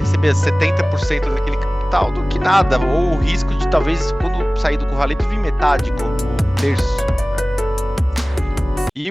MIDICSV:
0, 0, Header, 1, 6, 480
1, 0, Start_track
1, 0, Tempo, 397351
1, 1237, Time_signature, 4, 2, 24, 8
1, 10745, End_track
2, 0, Start_track
2, 0, Title_t, "Harmonium"
2, 0, Program_c, 0, 20
2, 0, Note_on_c, 0, 54, 82
2, 0, Note_on_c, 0, 71, 76
2, 0, Note_on_c, 0, 74, 73
2, 0, Note_on_c, 0, 83, 89
2, 3118, Note_off_c, 0, 71, 0
2, 3118, Note_off_c, 0, 74, 0
2, 3118, Note_off_c, 0, 83, 0
2, 3157, Note_on_c, 0, 57, 72
2, 3157, Note_on_c, 0, 73, 74
2, 6958, Note_off_c, 0, 57, 0
2, 6958, Note_off_c, 0, 73, 0
2, 6996, Note_on_c, 0, 83, 92
2, 6997, Note_on_c, 0, 71, 71
2, 6997, Note_on_c, 0, 74, 76
2, 10745, Note_off_c, 0, 54, 0
2, 10745, Note_off_c, 0, 71, 0
2, 10745, Note_off_c, 0, 74, 0
2, 10745, Note_off_c, 0, 83, 0
2, 10745, End_track
3, 0, Start_track
3, 0, Title_t, "Felt piano"
3, 0, Program_c, 1, 0
3, 0, Note_on_c, 1, 69, 80
3, 234, Note_off_c, 1, 69, 0
3, 517, Note_on_c, 1, 71, 73
3, 705, Note_off_c, 1, 71, 0
3, 757, Note_on_c, 1, 73, 85
3, 945, Note_off_c, 1, 73, 0
3, 998, Note_on_c, 1, 74, 79
3, 1186, Note_off_c, 1, 74, 0
3, 1237, Note_on_c, 1, 71, 86
3, 1425, Note_off_c, 1, 71, 0
3, 1477, Note_on_c, 1, 69, 83
3, 2389, Note_off_c, 1, 69, 0
3, 2436, Note_on_c, 1, 68, 78
3, 2888, Note_off_c, 1, 68, 0
3, 2916, Note_on_c, 1, 66, 80
3, 3105, Note_off_c, 1, 66, 0
3, 3156, Note_on_c, 1, 66, 78
3, 3345, Note_off_c, 1, 66, 0
3, 3396, Note_on_c, 1, 65, 85
3, 4073, Note_off_c, 1, 65, 0
3, 4355, Note_on_c, 1, 66, 71
3, 4544, Note_off_c, 1, 66, 0
3, 4596, Note_on_c, 1, 68, 83
3, 4785, Note_off_c, 1, 68, 0
3, 4836, Note_on_c, 1, 69, 79
3, 5025, Note_off_c, 1, 69, 0
3, 5076, Note_on_c, 1, 66, 90
3, 5264, Note_off_c, 1, 66, 0
3, 5316, Note_on_c, 1, 69, 84
3, 6228, Note_off_c, 1, 69, 0
3, 6275, Note_on_c, 1, 68, 77
3, 6727, Note_off_c, 1, 68, 0
3, 6757, Note_on_c, 1, 66, 79
3, 6945, Note_off_c, 1, 66, 0
3, 6997, Note_on_c, 1, 71, 84
3, 7185, Note_off_c, 1, 71, 0
3, 7237, Note_on_c, 1, 69, 80
3, 7914, Note_off_c, 1, 69, 0
3, 8197, Note_on_c, 1, 71, 73
3, 8385, Note_off_c, 1, 71, 0
3, 8437, Note_on_c, 1, 73, 84
3, 8625, Note_off_c, 1, 73, 0
3, 8677, Note_on_c, 1, 74, 81
3, 8865, Note_off_c, 1, 74, 0
3, 8917, Note_on_c, 1, 71, 86
3, 9105, Note_off_c, 1, 71, 0
3, 9158, Note_on_c, 1, 69, 84
3, 10069, Note_off_c, 1, 69, 0
3, 10116, Note_on_c, 1, 68, 80
3, 10568, Note_off_c, 1, 68, 0
3, 10596, Note_on_c, 1, 66, 80
3, 10745, Note_off_c, 1, 66, 0
3, 10745, End_track
4, 0, Start_track
4, 0, Title_t, "Grand piano"
4, 0, Program_c, 2, 0
4, 0, Control_c, 2, 64, 127
4, 0, Note_on_c, 2, 42, 65
4, 0, Note_on_c, 2, 50, 62
4, 0, Note_on_c, 2, 54, 62
4, 0, Note_on_c, 2, 59, 64
4, 0, Note_on_c, 2, 62, 80
4, 2374, Note_off_c, 2, 42, 0
4, 2381, Note_off_c, 2, 50, 0
4, 2388, Note_off_c, 2, 54, 0
4, 2394, Note_off_c, 2, 59, 0
4, 2401, Note_off_c, 2, 62, 0
4, 2426, Note_on_c, 2, 42, 49
4, 2433, Note_on_c, 2, 50, 46
4, 2439, Note_on_c, 2, 54, 49
4, 2446, Note_on_c, 2, 59, 45
4, 2452, Note_on_c, 2, 62, 58
4, 3131, Note_off_c, 2, 54, 0
4, 3131, Note_on_c, 2, 49, 67
4, 3149, Note_on_c, 2, 54, 61
4, 3151, Note_off_c, 2, 42, 0
4, 3155, Note_off_c, 2, 50, 0
4, 3161, Note_off_c, 2, 59, 0
4, 3164, Note_off_c, 2, 62, 0
4, 3167, Note_on_c, 2, 57, 64
4, 3174, Control_c, 2, 64, 0
4, 3184, Note_on_c, 2, 61, 76
4, 3404, Control_c, 2, 64, 127
4, 6936, Note_off_c, 2, 49, 0
4, 6944, Note_off_c, 2, 54, 0
4, 6953, Note_off_c, 2, 57, 0
4, 6962, Note_off_c, 2, 61, 0
4, 6969, Note_on_c, 2, 42, 63
4, 6982, Note_on_c, 2, 47, 62
4, 6996, Note_on_c, 2, 54, 64
4, 7009, Note_on_c, 2, 59, 62
4, 7014, Control_c, 2, 64, 0
4, 7022, Note_on_c, 2, 62, 81
4, 7193, Control_c, 2, 64, 127
4, 10055, Note_off_c, 2, 42, 0
4, 10061, Note_off_c, 2, 47, 0
4, 10068, Note_off_c, 2, 54, 0
4, 10074, Note_off_c, 2, 59, 0
4, 10081, Note_off_c, 2, 62, 0
4, 10106, Note_on_c, 2, 42, 49
4, 10113, Note_on_c, 2, 50, 46
4, 10119, Note_on_c, 2, 54, 50
4, 10126, Note_on_c, 2, 59, 42
4, 10133, Note_on_c, 2, 62, 56
4, 10745, Note_off_c, 2, 42, 0
4, 10745, Note_off_c, 2, 50, 0
4, 10745, Note_off_c, 2, 54, 0
4, 10745, Note_off_c, 2, 59, 0
4, 10745, Note_off_c, 2, 62, 0
4, 10745, End_track
5, 0, Start_track
5, 0, Title_t, "808-style bass"
5, 0, Program_c, 3, 38
5, 36, Note_on_c, 3, 42, 104
5, 1189, Note_off_c, 3, 42, 0
5, 1236, Note_on_c, 3, 30, 112
5, 2388, Note_off_c, 3, 30, 0
5, 2437, Note_on_c, 3, 30, 110
5, 2897, Note_off_c, 3, 30, 0
5, 3156, Note_on_c, 3, 30, 110
5, 3848, Note_off_c, 3, 30, 0
5, 3876, Note_on_c, 3, 30, 101
5, 5029, Note_off_c, 3, 30, 0
5, 5076, Note_on_c, 3, 30, 113
5, 6228, Note_off_c, 3, 30, 0
5, 6277, Note_on_c, 3, 30, 113
5, 6756, Note_on_c, 3, 29, 99
5, 6775, Note_off_c, 3, 30, 0
5, 6876, Note_on_c, 3, 30, 99
5, 6894, Note_off_c, 3, 29, 0
5, 6990, Note_off_c, 3, 30, 0
5, 6997, Note_on_c, 3, 30, 108
5, 7476, Note_on_c, 3, 33, 96
5, 7494, Note_off_c, 3, 30, 0
5, 7705, Note_off_c, 3, 33, 0
5, 7717, Note_on_c, 3, 42, 106
5, 8177, Note_off_c, 3, 42, 0
5, 8197, Note_on_c, 3, 30, 109
5, 8542, Note_off_c, 3, 30, 0
5, 8557, Note_on_c, 3, 30, 100
5, 9593, Note_off_c, 3, 30, 0
5, 9637, Note_on_c, 3, 37, 104
5, 10098, Note_off_c, 3, 37, 0
5, 10117, Note_on_c, 3, 30, 110
5, 10347, Note_off_c, 3, 30, 0
5, 10357, Note_on_c, 3, 30, 101
5, 10702, Note_off_c, 3, 30, 0
5, 10745, End_track
6, 0, Start_track
6, 0, Title_t, "Drums"
6, 6997, Note_on_c, 9, 36, 110
6, 6997, Note_on_c, 9, 42, 87
6, 7118, Note_off_c, 9, 36, 0
6, 7118, Note_off_c, 9, 42, 0
6, 7239, Note_on_c, 9, 42, 60
6, 7360, Note_off_c, 9, 42, 0
6, 7478, Note_on_c, 9, 42, 75
6, 7598, Note_off_c, 9, 42, 0
6, 7717, Note_on_c, 9, 36, 96
6, 7718, Note_on_c, 9, 42, 82
6, 7838, Note_off_c, 9, 36, 0
6, 7838, Note_off_c, 9, 42, 0
6, 7956, Note_on_c, 9, 38, 121
6, 7956, Note_on_c, 9, 39, 91
6, 7958, Note_on_c, 9, 42, 77
6, 8076, Note_off_c, 9, 39, 0
6, 8077, Note_off_c, 9, 38, 0
6, 8079, Note_off_c, 9, 42, 0
6, 8197, Note_on_c, 9, 36, 91
6, 8198, Note_on_c, 9, 42, 84
6, 8318, Note_off_c, 9, 36, 0
6, 8319, Note_off_c, 9, 42, 0
6, 8437, Note_on_c, 9, 42, 75
6, 8557, Note_on_c, 9, 36, 91
6, 8558, Note_off_c, 9, 42, 0
6, 8676, Note_on_c, 9, 42, 86
6, 8678, Note_off_c, 9, 36, 0
6, 8797, Note_off_c, 9, 42, 0
6, 8917, Note_on_c, 9, 42, 90
6, 9038, Note_off_c, 9, 42, 0
6, 9159, Note_on_c, 9, 42, 59
6, 9280, Note_off_c, 9, 42, 0
6, 9398, Note_on_c, 9, 42, 77
6, 9519, Note_off_c, 9, 42, 0
6, 9637, Note_on_c, 9, 36, 99
6, 9638, Note_on_c, 9, 42, 78
6, 9758, Note_off_c, 9, 36, 0
6, 9758, Note_off_c, 9, 42, 0
6, 9876, Note_on_c, 9, 39, 96
6, 9877, Note_on_c, 9, 38, 121
6, 9878, Note_on_c, 9, 42, 75
6, 9997, Note_off_c, 9, 39, 0
6, 9998, Note_off_c, 9, 38, 0
6, 9999, Note_off_c, 9, 42, 0
6, 10117, Note_on_c, 9, 36, 97
6, 10118, Note_on_c, 9, 42, 83
6, 10238, Note_off_c, 9, 36, 0
6, 10239, Note_off_c, 9, 42, 0
6, 10357, Note_on_c, 9, 36, 92
6, 10357, Note_on_c, 9, 42, 78
6, 10477, Note_off_c, 9, 36, 0
6, 10478, Note_off_c, 9, 42, 0
6, 10596, Note_on_c, 9, 46, 66
6, 10717, Note_off_c, 9, 46, 0
6, 10745, End_track
0, 0, End_of_file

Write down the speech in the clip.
receber 70% daquele tal do que nada, ou o risco de talvez quando sair do curralito vir metade, um terço. Né? E